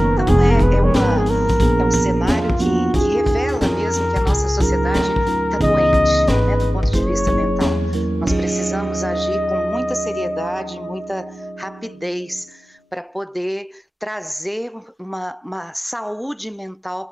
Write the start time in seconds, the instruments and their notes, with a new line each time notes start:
Already playing: upright bass F#1, tine electric piano D#3 A#3 B3 C#4 D#4, flugelhorn A#4
0.18 flugelhorn F#4
0.26 upright bass F1, tine electric piano F3 G#3 B3 D#4 G#4, flugelhorn G#4, kick, closed hi-hat
0.51 flugelhorn A#4
0.59 flugelhorn B4, kick, closed hi-hat
0.81 tine electric piano F3 G3 B3 D#4 A#4, flugelhorn C#5
0.88 tine electric piano G#3
0.94 upright bass G#1, flugelhorn B4, snare, closed hi-hat
1.17 flugelhorn G#4
1.26 flugelhorn A#4, closed hi-hat
1.49 muted upright bass stroke, kick, closed hi-hat
1.60 upright bass A#1, tine electric piano F3 A#3 B3 D4 G#4, kick, closed hi-hat
1.93 kick, closed hi-hat
2.24 upright bass E2, flugelhorn F#4, closed hi-hat
2.28 flugelhorn F4, snare
2.50 kick
2.59 tine electric piano F3 A#3 B3 D4 F4, flugelhorn F#4, closed hi-hat
2.93 upright bass D#2, tine electric piano C#4 D#4 F4 F#4, flugelhorn G#4, kick, closed hi-hat
3.01 tine electric piano G#4
3.26 kick, closed hi-hat
3.49 closed hi-hat
3.56 flugelhorn A4
3.61 upright bass F2, flugelhorn A#4, snare, closed hi-hat
3.93 snare, closed hi-hat
4.16 muted upright bass stroke, kick, closed hi-hat
4.27 upright bass C#2, flugelhorn G#4, kick, closed hi-hat
4.59 tine electric piano F#3 C#4 D#4 F4 G#4, flugelhorn A#4, kick, closed hi-hat
4.94 upright bass D2, snare, closed hi-hat
5.16 kick
5.26 tine electric piano F#3 C#4 D#4 F4 A#4, closed hi-hat
5.59 upright bass C#2, tine electric piano E3 B3 C#4 D#4 G#4, flugelhorn D#5, kick, closed hi-hat
5.93 kick, closed hi-hat
6.27 upright bass G#1, flugelhorn B4, snare, closed hi-hat
6.60 closed hi-hat
6.83 kick
6.93 upright bass F#1, tine electric piano F#3 A#3 C#4 E4 G#4, flugelhorn C#5, kick, closed hi-hat
7.26 tine electric piano F#3 G#3 C#4 E4 G#4, kick, closed hi-hat
7.33 tine electric piano A#3
7.60 upright bass E2, snare, closed hi-hat
7.93 tine electric piano F#3 A#3 C#4 E4 A#4, closed hi-hat
8.23 tine electric piano F#3 C#4
8.27 upright bass D#2, tine electric piano D#4 F4, flugelhorn D#5, kick, crash
8.31 tine electric piano G#4